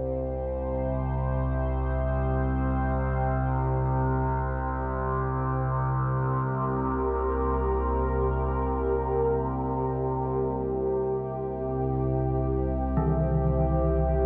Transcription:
Already playing: C2 C3 G4 C5
5.15 A#4
10.27 C2 C3
10.99 C5
12.97 D#3

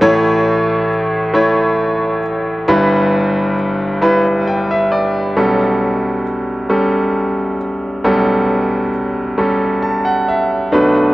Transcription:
0.01 A1 A2 A3 E4 C#5
1.34 A3 E4 C#5
2.68 G1 G2 G3 E4 B4
4.01 G3 E4 B4
4.48 G5
4.71 E5
4.92 D5
5.37 B1 B2 G3 C#4 A4
6.69 G3 C#4 A4
8.04 B1 B2 G3 C#4 A4
9.38 G3 C#4 A4
9.82 A5
10.05 F#5
10.28 E5
10.72 B1 B2 A3 D4 B4

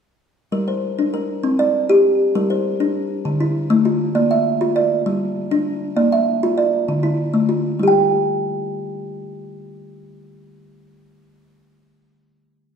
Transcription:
0.52 G3 A#4
0.68 C5
0.99 D4
1.14 A#4
1.43 C4
1.59 D5
1.89 G4
2.35 G3 A#4
2.50 C5
2.80 D4
3.25 D3
3.40 E4
3.70 A3
3.85 F4
4.15 A#3 D5
4.31 E5
4.61 F4
4.76 D5
5.06 G3
5.51 D4
5.97 A#3 D5
6.12 E5
6.43 F4
6.58 D5
6.88 D3
7.03 E4
7.34 A3
7.49 F4
7.79 G3 G4
7.88 G5

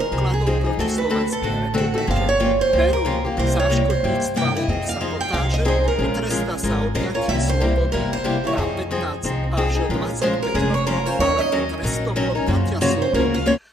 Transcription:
0.00 A#4
0.11 C2 F3 C4 D#4 G#4
0.34 G#4
0.46 F3 C4 D#4 G#4
0.65 C4 D#4 G#4
0.77 D2 D3 A3 C4 F#4 A4
0.98 B4
1.10 D3 A3 C4 F#4 A4
1.33 A4
1.42 A1 D3 A3 C4 F#4 A4
1.74 D3 A3 C4 F#4 A4 F#5
1.94 C4 F#4 A4
1.98 E5
2.07 G1 C#3 F3 A#3 F4 G4 F5
2.29 C#5
2.40 C#3 F3 A#3 F4 G4
2.61 C5
2.73 C#2 C#3 F3 A#3 F4 G4
2.93 A#4
3.05 C#3 F3 A#3 F4 G4
3.25 A#3 F4 G4
3.37 C2 C3 G3 A#3 E4 G4 C5
3.60 C#5
3.69 C3 G3 A#3 E4 G4
3.90 C5
4.03 G2 C3 G3 A#3 E4 G4
4.36 C3 G3 A#3 E4 G4 G5
4.54 A#3 E4 G4 D#5
4.68 F2 F3 C4 D#4 G#4
4.89 F5
5.01 F3 C4 D#4 G#4
5.21 G5
5.32 C2 F3 C4 D#4 G#4 F5
5.54 D#5
5.65 F3 C4 D#4 G#4 C5
5.84 C4 D#4 G#4 A#4
5.98 A#1 F3 G#3 C#4 F4 A#4
6.30 F3 G#3 C#4 F4 A#4
6.63 G#1 F3 G#3 C#4 F4 A#4
6.95 A#1 F3 G#3 C#4 F4 A#4 D#5
7.15 C#4 F4 A#4 C#5
7.28 C2 C3 G3 A#3 E4 G4 E5
7.49 C5
7.61 C3 G3 A#3 E4 G4
7.92 G1 C3 G3 A#3 E4 G4 A#4
8.13 C5
8.24 C3 G3 A#3 E4 G4
8.44 A#3 E4 G4 C#5
8.57 F2 F3 C4 D#4 G#4 D#5
8.91 F3 C4 D#4 G#4
9.23 C2 F3 C4 D#4 G#4
9.57 F3 C4 D#4 G#4
9.75 C4 D#4 G#4
9.89 A#1 F3 G#3 C#4 F4 A#4
10.22 F3 G#3 C#4 F4 A#4 C5
10.42 A#4
10.54 F1 F3 G#3 C#4 F4 G#4 A#4
10.74 C#5
10.87 F3 G#3 C#4 F4 A#4
11.06 C#4 F4 A#4 C5
11.19 D#2 D#3 F#3 C#4 D#4 A#4 C#5
11.39 D#5
11.52 D#3 F#3 C#4 D#4 A#4
11.83 A#1 D#3 F#3 C#4 D#4 A#4
12.16 D#3 F#3 C#4 D#4 A#4
12.35 C#4 D#4 A#4
12.47 F#2 C#3 F3 A#3 C#4 F#4
12.81 C#3 F3 A#3 C#4 F#4 C#5
13.02 C5
13.13 C#2 C#3 F3 A#3 C#4 F#4 A#4
13.34 F5
13.46 C#3 F3 A#3 C#4 F#4 C#5

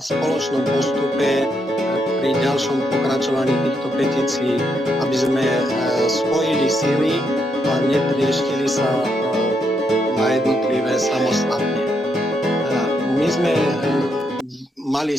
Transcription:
0.10 C#3 E3 B3 C#4 G#4 C#5
0.27 B3 C#4 G#4 C#5
0.37 B3 C#4 G#4 C#5
0.55 B3 C#4 G#4 C#5
0.66 C#3 E3 B3 C#4 G#4 C#5
0.83 B3 C#4 G#4 C#5
0.94 B3 C#4 G#4 C#5
1.12 B3 C#4 G#4 C#5
1.22 F#3 A3 E4 A4 C#5
1.40 E4 A4 C#5
1.50 F#3 E4 A4 C#5
1.67 E4 A4 C#5
1.78 F#3 A3 E4 A4 C#5
1.95 E4 A4 C#5
2.06 F#3 E4 A4 C#5
2.23 E4 A4 C#5
2.34 C#3 E3 B3 C#4 G#4 C#5
2.50 B3 C#4 G#4 C#5
2.61 B3 C#4 G#4 C#5
2.80 B3 C#4 G#4 C#5
2.91 C#3 E3 B3 C#4 G#4 C#5
3.08 B3 C#4 G#4 C#5
3.18 B3 C#4 G#4 C#5
3.36 B3 C#4 G#4 C#5
3.46 C#3 E3 B3 C#4 G#4 C#5
3.64 B3 C#4 G#4 C#5
3.74 B3 C#4 G#4 C#5
3.91 B3 C#4 G#4 C#5
4.03 C#3 E3 B3 C#4 G#4 C#5
4.18 B3 C#4 G#4 C#5
4.29 B3 C#4 G#4 C#5
4.47 B3 C#4 G#4 C#5
4.58 C#3 E3 B3 C#4 G#4 C#5
4.75 B3 C#4 G#4 C#5
4.85 C#3 E3 B3 C#4 G#4 C#5
5.02 B3 C#4 G#4 C#5
5.14 B3 C#4 G#4 C#5
5.30 B3 C#4 G#4 C#5
5.41 C#3 E3 B3 C#4 G#4 C#5
5.58 B3 C#4 G#4 C#5
5.69 F#3 A3 E4 A4 C#5
5.86 E4 A4 C#5
5.97 F#3 A3 E4 A4 C#5
6.13 E4 A4 C#5
6.24 F#3 E4 A4 C#5
6.42 E4 A4 C#5
6.52 F#3 A3 E4 A4 C#5
6.70 E4 A4 C#5
6.81 C#3 E3 B3 C#4 G#4 C#5
6.98 B3 C#4 G#4 C#5
7.08 C#3 E3 B3 C#4 G#4 C#5
7.26 B3 C#4 G#4 C#5
7.36 B3 C#4 G#4 C#5
7.53 B3 C#4 G#4 C#5
7.64 C#3 E3 B3 C#4 G#4 C#5
7.82 B3 C#4 G#4 C#5
7.93 C#3 E3 B3 C#4 G#4 C#5
8.10 B3 C#4 G#4 C#5
8.21 C#3 E3 B3 C#4 G#4 C#5
8.38 B3 C#4 G#4 C#5
8.48 B3 C#4 G#4 C#5
8.65 B3 C#4 G#4 C#5
8.76 C#3 E3 B3 C#4 G#4 C#5
8.93 B3 C#4 G#4 C#5
9.04 F#3 A3 E4 A4 C#5
9.22 E4 A4 C#5
9.33 F#3 A3 E4 A4 C#5
9.50 E4 A4 C#5
9.61 F#3 E4 A4 C#5
9.78 E4 A4 C#5
9.89 F#3 A3 E4 A4 C#5
10.06 E4 A4 C#5
10.16 A3 E4 G4 C5
10.34 E4 G4 C5
10.45 A3 E4 G4 C5
10.63 E4 G4 C5
10.72 A3 E4 G4 C5
10.90 E4 G4 C5
11.01 A3 E4 G4 C5
11.19 E4 G4 C5
11.30 E3 G#3 B3 G#4 C#5
11.48 B3 G#4 C#5
11.58 E3 G#3 B3 G#4 C#5
11.75 B3 G#4 C#5
11.87 G#3 B3 G#4 C#5
12.03 B3 G#4 C#5
12.14 E3 G#3 B3 G#4 C#5
12.32 B3 G#4 C#5
12.42 E3 G#3 B3 G#4 C#5
12.60 B3 G#4 C#5
12.70 E3 G#3 B3 G#4 C#5
12.87 B3 G#4 C#5
12.98 G#3 B3 G#4 C#5
13.16 B3 G#4 C#5
13.27 E3 G#3 B3 G#4 C#5
13.44 B3 G#4 C#5
13.55 B2 D#3 F#3 B3 G#4 B4
13.72 F#3 B3 G#4 B4
13.83 B2 D#3 F#3 B3 G#4 B4
14.00 F#3 B3 G#4 B4
14.10 F#3 B3 G#4 B4
14.28 F#3 B3 G#4 B4

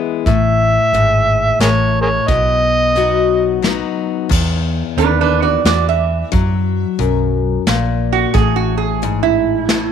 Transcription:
Already playing: E3 G#3 B3 E4
0.26 A1 A2 E5, kick, closed hi-hat
0.93 G#1 G#2, closed hi-hat
1.60 A1 A2 G#4 A#4 C#5, snare, closed hi-hat
2.01 G#4 A#4 C#5
2.28 B1 B2 D#5, kick, closed hi-hat
2.96 F#3 B3 D#4 F#4, closed hi-hat
3.62 F#3 B3 D#4 F#4, snare, closed hi-hat
4.29 E2, kick, crash
4.97 D#2 D#3 D4 B4, closed hi-hat
5.21 D4 B4
5.42 F#4 D5
5.65 E2 E3 F#4 D5, snare, closed hi-hat
5.89 E5
6.32 F#2 F#3, kick, closed hi-hat
6.99 B1 F#2, closed hi-hat
7.67 A#1 A#2, snare, closed hi-hat
8.13 F#4
8.34 A1 A2 G#4, kick, closed hi-hat
8.56 F#4
8.78 G#4
9.02 G#2, closed hi-hat
9.23 E4
9.69 A2, snare, closed hi-hat

